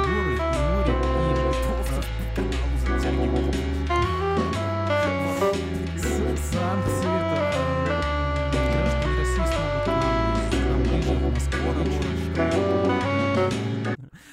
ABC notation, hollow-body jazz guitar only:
X:1
M:4/4
L:1/8
Q:"Swing" 1/4=120
K:Amix
V:1 name="Hollow-body jazz guitar"
z3 [D,=CFB] z4 | z [G,CF] z4 [G,CF] z | z [G,CF] z4 [G,CF] z | [D,=CFB] z2 [D,CFB] z4 |
z2 [D,=CFB] z4 [G,^CF]- | [G,CF]2 [G,CF] z4 [G,CF]- | [G,CF]2 z [G,CF] z2 [G,CF] z |]